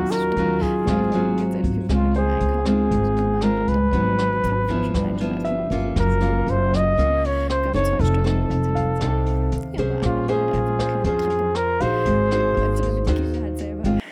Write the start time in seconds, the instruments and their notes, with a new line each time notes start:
Already playing: upright bass D#2, nylon-string guitar D#3 F#3 C#4 F4, alto flute D#4, flugelhorn F#4
0.11 alto flute F#4, flugelhorn A#4, cross-stick, closed hi-hat
0.36 upright bass D#2, nylon-string guitar F#3 C#4 F4, closed hi-hat
0.60 alto flute F4, flugelhorn G#4, kick, closed hi-hat
0.87 upright bass G#1, nylon-string guitar G#2 F#3 C4 F4, kick, cross-stick, closed hi-hat
1.11 nylon-string guitar F#3 C4 F4, closed hi-hat
1.37 closed hi-hat
1.64 upright bass G#1, kick, closed hi-hat
1.89 upright bass C#2, nylon-string guitar C#3 G#3 C4 F4, kick, cross-stick, closed hi-hat
1.93 flugelhorn F4
2.14 flugelhorn G#4, grand piano C5, closed hi-hat
2.40 upright bass C#2, closed hi-hat
2.65 nylon-string guitar G#3 C4 F4, flugelhorn G#4, kick, cross-stick, closed hi-hat
2.91 upright bass G#1, nylon-string guitar G#2, kick, closed hi-hat
3.16 closed hi-hat
3.41 nylon-string guitar G#3 C4 F4, flugelhorn A#4, cross-stick, closed hi-hat
3.67 upright bass C#2, flugelhorn B4, kick, closed hi-hat
3.93 upright bass G#1, nylon-string guitar G#2 F#3 B3 D#4, kick, closed hi-hat
4.18 cross-stick, closed hi-hat
4.43 upright bass G#1, closed hi-hat
4.68 nylon-string guitar F3 B3 E4, kick, closed hi-hat
4.94 upright bass G1, nylon-string guitar G2, kick, cross-stick, closed hi-hat
5.21 nylon-string guitar F3 B3 E4, closed hi-hat
5.45 grand piano E5, closed hi-hat
5.71 upright bass G1, nylon-string guitar A#3 C#4 F4, kick, closed hi-hat
5.96 upright bass F#1, nylon-string guitar F#3, flugelhorn A#4, kick, cross-stick, closed hi-hat
6.21 nylon-string guitar A#3 C#4 F4, closed hi-hat
6.47 upright bass F#1, flugelhorn C5, closed hi-hat
6.73 flugelhorn D#5, kick, cross-stick, closed hi-hat
6.97 upright bass C#2, nylon-string guitar C#3 A#3 C#4 F4, kick, closed hi-hat
7.25 flugelhorn C#5, closed hi-hat
7.49 flugelhorn C5, cross-stick, closed hi-hat
7.73 upright bass F#1, nylon-string guitar C4 D#4 A4, flugelhorn C#5, kick, closed hi-hat
7.99 upright bass F1, nylon-string guitar F3, flugelhorn A4, kick, closed hi-hat
8.24 nylon-string guitar C4 D#4 A4, flugelhorn A4, cross-stick, closed hi-hat
8.50 upright bass F1, closed hi-hat
8.75 grand piano F5, kick, closed hi-hat
9.00 upright bass C2, nylon-string guitar C3 C4 D#4 A4, kick, cross-stick, closed hi-hat
9.26 closed hi-hat
9.52 upright bass D#2, closed hi-hat
9.77 upright bass C2, nylon-string guitar C#4 G#4 C5, kick, closed hi-hat
10.02 upright bass A#1, nylon-string guitar A#3, alto flute C#4, flugelhorn F4, kick, cross-stick, closed hi-hat
10.28 nylon-string guitar C#4 G#4 C5, alto flute F4, flugelhorn G#4, closed hi-hat
10.53 upright bass A#1, closed hi-hat
10.79 grand piano C5, kick, cross-stick, closed hi-hat
11.04 upright bass F2, nylon-string guitar F3 C#4 G#4 C5, alto flute F4, flugelhorn G#4, kick, closed hi-hat
11.30 closed hi-hat
11.55 alto flute F4, flugelhorn A#4, cross-stick, closed hi-hat
11.80 upright bass A#1, nylon-string guitar D#4 F#4 C5, alto flute G#4, flugelhorn C5, grand piano F5, kick, closed hi-hat
12.06 upright bass G#1, nylon-string guitar G#3, kick, closed hi-hat
12.31 nylon-string guitar D#4 F#4 C5, cross-stick, closed hi-hat
12.57 upright bass G#1, closed hi-hat
12.82 kick, closed hi-hat
13.07 upright bass D#2, nylon-string guitar D#3 D#4 F#4 C5, kick, cross-stick, closed hi-hat
13.33 closed hi-hat
13.58 closed hi-hat
13.84 upright bass G#1, nylon-string guitar G#3 C4 F4, kick, closed hi-hat